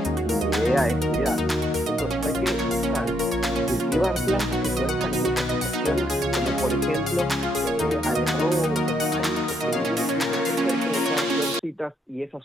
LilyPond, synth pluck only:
\new Staff \with { instrumentName = "Synth pluck" } { \time 4/4 \key ees \minor \tempo 4 = 124 ees'16 ges'16 bes'16 ees''16 ges''16 ees'16 ees'16 ges'16 bes'16 ees''16 ges''16 ees'16 ees'16 ges'16 bes'16 ees''16 | f''16 des'16 des'16 f'16 bes'16 des''16 f''16 des'16 des'16 f'16 bes'16 des''16 f''16 des'16 des'16 f'16 | b'16 dis''16 fis''16 dis'16 dis'16 fis'16 b'16 dis''16 fis''16 dis'16 dis'16 fis'16 b'16 dis''16 fis''16 dis'16 | des'16 f'16 aes'16 des''16 f''16 des'16 des'16 f'16 aes'16 des''16 f''16 des'16 des'16 f'16 aes'16 des''16 |
ees'16 ees'16 bes'16 ees''16 ges''16 ees'16 ees'16 ees'16 bes'16 ees''16 ges''16 ees'16 ees'16 ees'16 bes'16 ees''16 | f''16 des'16 des'16 des'16 bes'16 des''16 f''16 des'16 des'16 des'16 bes'16 des''16 f''16 des'16 des'16 des'16 | }